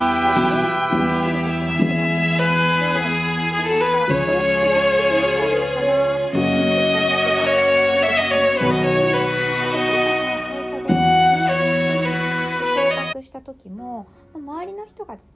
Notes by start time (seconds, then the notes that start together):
Already playing: E2 E3 G3 B3 E4 G4 B4 E5 G5
0.36 B1 B2 E3 G3 B3 E4 G4
0.92 E2 E3 G3 B3 E4 G4
0.96 G4
1.23 E5
1.80 E2 E3 G#3 B3 E4 G#4 E5
2.39 B4
2.95 G#4
3.53 G#4
3.66 A4
3.81 B4
4.08 C#2 C#3 F3 G#3 C#4 F4 G#4 C#5
4.12 G#4
4.66 G#4
5.23 G#4
5.37 A4
5.52 B4
5.81 C#5
6.33 F#1 F#2 C#3 F#3 A#3 C#4 F#4 D#5
6.37 F#4
7.46 C#5
8.03 E5
8.17 D#5
8.31 C#5
8.58 B1 D#3 F#3 B3 D#4 F#4 B4
8.62 B2 B3 F#4
8.70 D#5
8.85 C#5
9.14 B4
9.73 D#5
10.89 E2 E3 F#3 B3 E4 F#4 F#5
10.93 F#4
11.49 C#5
12.05 B4
12.63 B4
12.77 C#5
12.91 D#5